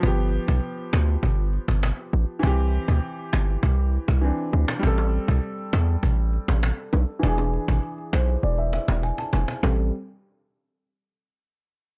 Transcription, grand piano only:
\new Staff \with { instrumentName = "Grand piano" } { \time 4/4 \key a \minor \tempo 4 = 100 << { r1 | r1 | r1 | r4. c''8 d''16 e''16 e''8 gis''16 a''16 gis''8 |
r1 | } \\ { <f b g'>1 | <e c' g'>2. <e c' d'>4 | <g c' a'>1 | <e d' gis'>1 |
<g c' a'>8 r2. r8 | } >> }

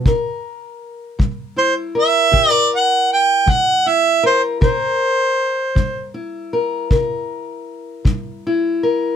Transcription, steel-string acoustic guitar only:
\new Staff \with { instrumentName = "Steel-string acoustic guitar" } { \time 12/8 \key c \mixolydian \tempo 4. = 52 << { bes'2 e'8 bes'8 g'16 bes'4.~ bes'16 e'8 bes'8 | bes'2 e'8 bes'8 bes'2 e'8 bes'8 | } \\ { c4 r8 g4 r8 c4 r8 g4 r8 | c4 r8 g4 r8 c4 r8 g4 r8 | } >> }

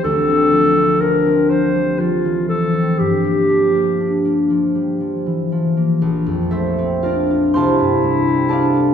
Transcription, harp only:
<<
  \new Staff \with { instrumentName = "Harp" } { \time 6/8 \key g \dorian \tempo 4. = 40 r2. | r2. | r8 <a' c'' e''>8 <f' bes' d'' f''>8 <c'' f'' a'' c'''>4 <a' d'' f'' a''>8 | }
  \new Staff \with { instrumentName = "Harp" } { \clef bass \time 6/8 \key g \dorian <d, c'>16 c'16 f16 c'16 d'16 c'16 f16 g16 f16 e16 f16 c'16 | g,16 bes16 f16 bes16 d'16 bes16 f16 g16 f16 e16 f16 bes16 | bes,,16 f,16 a16 c'16 d'16 f'16 c,16 g,16 g16 c'16 d'16 e'16 | }
>>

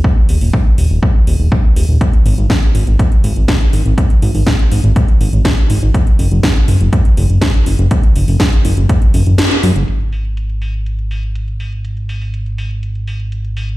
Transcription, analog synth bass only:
\new Staff \with { instrumentName = "Analog synth bass" } { \clef bass \time 4/4 \key fis \mixolydian \tempo 4 = 122 r8 dis,,16 dis,,16 r8 dis,,16 dis,,16 r8 dis,,16 dis,,16 r8 dis,,16 dis,,16 | r8 gis,,16 gis,,16 r8 gis,,16 gis,,16 r8 gis,,16 gis,,16 r8 gis,,16 gis,,16 | r8 gis,,16 gis,,16 r8 gis,,16 gis,,16 r8 gis,,16 gis,,16 r8 gis,,16 gis,,16 | r8 fis,,16 fis,,16 r8 fis,,16 fis,,16 r8 fis,,16 fis,,16 r8 fis,,16 fis,,16 |
r8 fis,,16 fis,,16 r8 fis,,16 fis,,16 r8 fis,,16 fis,,16 r8 fis,16 fis,,16 | gis,,1~ | gis,,1 | }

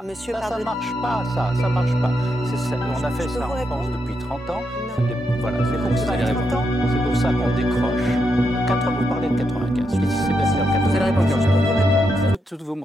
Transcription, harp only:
\new Staff \with { instrumentName = "Harp" } { \time 4/4 \key b \minor \tempo 4 = 97 r4 b''4. <b' d''''>4.~ | <b' d''''>8 <g'' g'''>2.~ <g'' g'''>8 | r4 <e'' e'''>2.~ | <e'' e'''>2 d'''2~ |
d'''2.~ d'''8 g'''8 | }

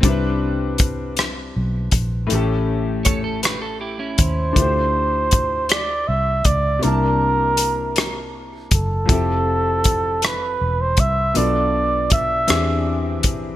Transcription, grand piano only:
\new Staff \with { instrumentName = "Grand piano" } { \time 6/8 \key c \major \tempo 4. = 53 <g c' d' e' b'>2. | <a, a cis' g' a'>2. | <a d' e' f' g' c''>2. | <c bes d' e' a''>2. |
<f c' e' g' a'>2. | <b, b d' f' a'>4. <e bis d' g' gis'>4. | }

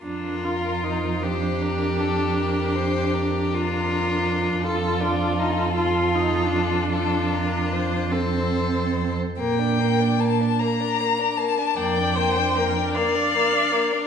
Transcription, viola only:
\new Staff \with { instrumentName = "Viola" } { \time 12/8 \key bes \major \tempo 4. = 51 d'8 f'8 ees'8 d'2. d'4. | f'4. f'8 ees'8 d'2 c'4~ c'16 r16 | r2. d''8 c''8 bes'8 d''4. | }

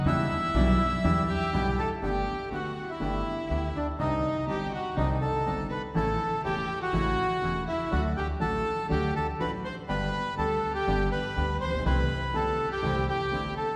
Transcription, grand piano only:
\new Staff \with { instrumentName = "Grand piano" } { \clef bass \time 4/4 \key e \minor \tempo 4 = 122 <e, d e g b e'>8 r8 <b,, b, d g b e'>8 r8 <e, d e g b e'>8 r8 <b,, b, d g b e'>8 r8 | \key g \major <g,, g, d a b g'>8 r8 <d, d a b g'>8 r8 <g,, g, d a b g'>8 r8 <d, d a b g'>8 r8 | <c, c d g c' ees'>8 r8 <g,, g, d g c' ees'>8 r8 <c, c d g c' ees'>8 r8 <g,, g, d g c' ees'>8 r8 | <a,, a, cis e a e'>8 r8 <e,, e, cis e a e'>8 r8 <a,, a, cis e a e'>8 r8 <e,, e, cis e a e'>8 r8 |
<d, d fis a fis'>8 r8 <a,, a, d fis a fis'>8 r8 <d, d fis a fis'>8 r8 <a,, a, d fis a fis'>8 r8 | <g,, g, d g b g'>8 r8 <d, d g b g'>8 r8 <g,, g, d g b g'>8 r8 <d, d g b g'>8 r32 a,,32 bes,,32 b,,32 | <c, c e a c' g'>8 r8 <g,, g, e a c' g'>8 r8 <c, c e a c' g'>8 r8 <g,, g, e a c' g'>8 r8 | }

